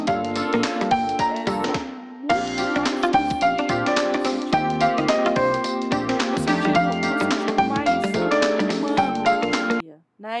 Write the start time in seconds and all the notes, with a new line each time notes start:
Already playing: A3 D4 D#4 A4
0.07 G1 G3 A#3 D4 F4 A4 F5, kick, closed hi-hat, tambourine, cowbell
0.25 closed hi-hat
0.36 A#3 D4 F4 A4, muted clean electric guitar stroke, closed hi-hat, tambourine
0.53 A#1 A#3, closed hi-hat
0.63 muted clean electric guitar stroke, snare, clap, closed hi-hat, tambourine, cowbell
0.81 G3, closed hi-hat
0.91 G1 A#3 G5, kick, open hi-hat
1.09 closed hi-hat
1.19 A#5, muted clean electric guitar stroke, kick, closed hi-hat, tambourine, cowbell
1.36 closed hi-hat
1.47 F1 G3 A#3 D4 F4 A4, kick, closed hi-hat, tambourine
1.64 A#3, snare, closed hi-hat
1.74 kick, snare
2.29 A#1 A#3 C4 D4 F4 G4 F5, kick, closed hi-hat, crash, tambourine
2.47 closed hi-hat
2.57 C4 D4 F4 G4, muted clean electric guitar stroke, closed hi-hat, tambourine
2.76 C2 D4, closed hi-hat
2.85 muted clean electric guitar stroke, snare, clap, closed hi-hat, tambourine
3.03 F4, closed hi-hat
3.13 D2 D4 G5, kick, open hi-hat
3.30 kick, closed hi-hat
3.41 A#1 F5, muted clean electric guitar stroke, closed hi-hat, tambourine
3.58 D4, closed hi-hat
3.69 A#2 C4 D4 F4 G4, kick, closed hi-hat, tambourine
3.86 D5, snare, closed hi-hat
3.96 muted clean electric guitar stroke, snare, clap, closed hi-hat, tambourine
4.14 D4, closed hi-hat
4.25 C4, snare, open hi-hat, tambourine
4.42 closed hi-hat
4.52 D#2 A#3 C4 D#4 F4 G4 G5, kick, closed hi-hat, tambourine
4.70 closed hi-hat
4.80 A#3 C4 F4 G4 F5, muted clean electric guitar stroke, closed hi-hat, tambourine
4.98 D2 D#4, closed hi-hat
5.08 D#5, muted clean electric guitar stroke, snare, clap, closed hi-hat, tambourine
5.26 F4, closed hi-hat
5.36 C2 D4 C5, kick, open hi-hat
5.54 closed hi-hat
5.64 muted clean electric guitar stroke, closed hi-hat, tambourine
5.82 closed hi-hat
5.91 A#1 A#3 C4 D4 F4 G4, kick, closed hi-hat, tambourine
6.09 C4, snare, closed hi-hat
6.19 A#3, snare, clap, closed hi-hat, tambourine
6.37 D#2, muted clean electric guitar stroke, kick, closed hi-hat
6.46 F2 A3 D4 D#4 G4, snare, open hi-hat, tambourine
6.65 E2 G3, closed hi-hat
6.75 F2 F3 F5, kick, closed hi-hat, tambourine
6.92 closed hi-hat
7.03 A3 D4 D#4 G4, muted clean electric guitar stroke, closed hi-hat, tambourine
7.20 G2 G3, closed hi-hat
7.30 muted clean electric guitar stroke, snare, clap, closed hi-hat, tambourine
7.48 A3, closed hi-hat
7.58 A2 G3 G5, kick, open hi-hat
7.76 kick, closed hi-hat
7.86 F2 F5, muted clean electric guitar stroke, closed hi-hat, tambourine
8.04 G3, closed hi-hat
8.14 F3 A3 D4 D#4 G#4, kick, closed hi-hat, tambourine
8.22 A4
8.31 D5, snare, closed hi-hat
8.41 muted clean electric guitar stroke, snare, clap, closed hi-hat, tambourine
8.59 G3, closed hi-hat
8.69 F3, snare, open hi-hat, tambourine
8.88 closed hi-hat
8.97 G1 G3 A#3 D4 F4 A4 G5, kick, closed hi-hat, tambourine
9.15 closed hi-hat
9.25 A#3 D4 F4 A4 F5, muted clean electric guitar stroke, closed hi-hat, tambourine
9.42 A#1 A#3, closed hi-hat
9.53 muted clean electric guitar stroke, snare, clap, closed hi-hat, tambourine
9.70 A#3, closed hi-hat